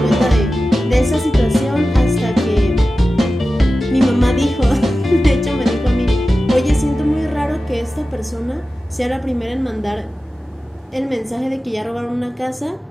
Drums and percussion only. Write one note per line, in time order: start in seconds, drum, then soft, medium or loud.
0.11 snare medium
0.21 snare loud
0.31 kick loud
0.31 closed hi-hat medium
0.52 closed hi-hat medium
0.72 snare loud
0.72 closed hi-hat loud
0.93 kick medium
0.93 closed hi-hat medium
1.13 closed hi-hat medium
1.34 kick medium
1.34 closed hi-hat medium
1.54 snare loud
1.54 closed hi-hat medium
1.76 open hi-hat medium
1.95 kick medium
1.95 closed hi-hat medium
2.16 closed hi-hat medium
2.36 snare loud
2.36 closed hi-hat loud
2.57 kick medium
2.57 closed hi-hat medium
2.77 kick medium
2.77 closed hi-hat medium
2.98 kick medium
2.98 closed hi-hat medium
3.18 snare loud
3.18 closed hi-hat medium
3.40 open hi-hat medium
3.60 kick medium
3.60 closed hi-hat medium
3.80 closed hi-hat medium
4.01 snare loud
4.01 closed hi-hat loud
4.21 kick medium
4.21 closed hi-hat medium
4.41 closed hi-hat medium
4.62 kick medium
4.62 closed hi-hat medium
4.82 snare medium
4.82 closed hi-hat medium
5.04 closed hi-hat medium
5.24 kick medium
5.24 closed hi-hat medium
5.46 closed hi-hat medium
5.66 snare loud
5.66 closed hi-hat loud
5.86 kick medium
5.86 closed hi-hat medium
6.07 kick medium
6.07 closed hi-hat medium
6.28 kick medium
6.28 closed hi-hat medium
6.49 snare medium
6.49 closed hi-hat medium
6.69 kick medium
6.69 ride medium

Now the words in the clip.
cuenta de, de esa situación hasta que mi mamá dijo, de hecho me dijo a mí, oye, siento muy raro que esta persona sea la primera en mandar el mensaje de que ya robaron una casa.